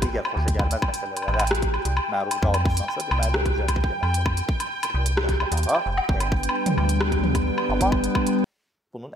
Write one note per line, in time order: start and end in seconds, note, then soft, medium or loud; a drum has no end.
0.00 0.18 A1 loud
0.00 8.44 G5 medium
0.00 kick loud
0.00 closed hi-hat medium
0.00 high woodblock soft
0.25 high woodblock medium
0.36 0.75 D2 medium
0.48 kick medium
0.48 closed hi-hat medium
0.59 kick loud
0.59 high woodblock soft
0.71 closed hi-hat medium
0.82 kick loud
0.82 high woodblock medium
0.94 closed hi-hat medium
1.17 closed hi-hat medium
1.17 high woodblock soft
1.22 high woodblock soft
1.28 1.78 A1 loud
1.28 high woodblock soft
1.34 high woodblock soft
1.39 closed hi-hat medium
1.39 high woodblock medium
1.47 cross-stick loud
1.47 closed hi-hat soft
1.55 closed hi-hat soft
1.62 kick medium
1.62 closed hi-hat soft
1.74 high woodblock soft
1.85 2.00 C2 medium
1.85 closed hi-hat medium
1.97 high woodblock medium
2.31 closed hi-hat medium
2.31 high woodblock medium
2.43 2.81 F2 medium
2.43 kick loud
2.54 closed hi-hat medium
2.54 high woodblock medium
2.65 kick loud
2.77 closed hi-hat medium
2.88 high woodblock soft
3.00 closed hi-hat medium
3.11 3.85 C2 loud
3.11 high woodblock medium
3.23 closed hi-hat medium
3.34 cross-stick loud
3.46 kick medium
3.46 closed hi-hat soft
3.68 kick soft
3.68 closed hi-hat medium
3.68 high woodblock medium
3.76 kick medium
3.84 kick medium
4.03 4.42 F2 medium
4.03 high woodblock soft
4.14 closed hi-hat medium
4.26 kick loud
4.26 high woodblock medium
4.37 closed hi-hat medium
4.49 kick loud
4.60 closed hi-hat medium
4.60 high woodblock soft
4.83 closed hi-hat soft
4.83 high woodblock medium
4.94 5.45 C2 loud
5.06 closed hi-hat medium
5.17 cross-stick loud
5.17 high woodblock soft
5.29 kick medium
5.29 closed hi-hat soft
5.40 high woodblock medium
5.52 5.66 D#2 medium
5.52 closed hi-hat medium
5.57 closed hi-hat soft
5.63 closed hi-hat soft
5.69 closed hi-hat soft
5.75 high woodblock soft
5.86 6.00 F1 medium
5.98 high woodblock medium
6.09 6.48 G1 medium
6.09 8.44 G3 medium
6.09 8.44 B3 medium
6.09 8.44 D4 medium
6.09 8.44 B4 medium
6.09 kick loud
6.20 closed hi-hat soft
6.20 high woodblock soft
6.32 kick loud
6.43 closed hi-hat medium
6.49 high woodblock medium
6.66 closed hi-hat soft
6.66 mid tom medium
6.78 7.51 D2 loud
6.78 high woodblock soft
6.89 closed hi-hat medium
7.01 cross-stick loud
7.01 high woodblock medium
7.12 kick medium
7.12 closed hi-hat soft
7.23 mid tom medium
7.35 kick loud
7.35 closed hi-hat medium
7.35 high woodblock soft
7.58 high woodblock medium
7.69 8.08 G1 medium
7.81 kick medium
7.81 closed hi-hat medium
7.92 kick loud
7.92 high woodblock soft
8.04 closed hi-hat soft
8.15 kick loud
8.15 high woodblock medium
8.27 closed hi-hat medium